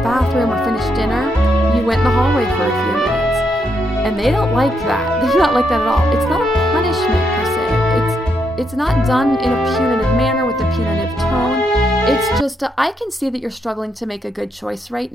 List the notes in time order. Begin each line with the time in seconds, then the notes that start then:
Already playing: C#4 E4 A4 C#5 E5
0.05 F#4
0.19 E2 E4 G#4 A4 C#5
0.23 E5
0.32 A4
0.48 F#4 A4 C#5 E5
0.77 F#1 E4 F#4 G#4 A4 C#5 E5
1.08 F#4
1.21 A4
1.35 C#2 F#4 A4 C#5 E5
1.64 A4 C#5 E5
1.91 F#1 F#4 A4 B4 D5
2.22 B4
2.37 G#4
2.48 F#2 F#4 A4 B4 D5
2.66 B4
2.78 A4 B4 D5
2.94 D5
3.05 E1 E4 G#4 B4 E5
3.63 G#1 E4 F#4 G#4 B4 E5
3.95 G#4 B4 E5
4.15 D#4
4.22 A1 E4 A4 B4 E5
4.54 B4
4.69 G#4
4.80 E2 E4 A4 B4 E5
4.96 B4
5.10 A4 B4 E5
5.26 C#5
5.38 D2 D4 A4 D5 F#5
5.96 D#2 D4 A4 C#5 D5 F#5
6.26 B4
6.40 A4
6.47 F4
6.54 E2 E4 F#4 G#4 B4 D5
6.85 A4
6.99 G#4
7.11 E2 E4 G#4 B4 D5
7.40 G#4 A4 B4 D5
7.67 A1 E4 A4 C#5 E5
8.26 E2 E4 A4 C#5 E5
8.85 A1 C4 E4 A4 C5 E5
9.02 F4
9.16 G4
9.45 E2 E4 A4 C5 E5
9.74 A4 C5 E5
10.02 A1 E4 A4 C5 E5
10.58 E2 E4 A4 C5 E5
11.16 E1 E4 G#4 B4 E5
11.30 F4
11.45 G#4
11.73 B1 E4 G#4 B4 E5
12.02 G#4 A4 B4 E5
12.30 E1 E4 G#4 B4 E5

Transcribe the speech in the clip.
bathroom or finish dinner, you went in the hallway for a few minutes. And they don't like that. They do not like that at all. It's not a punishment per se. It's it's not done in a punitive manner with a punitive tone. It's just a, I can see that you're struggling to make a good choice right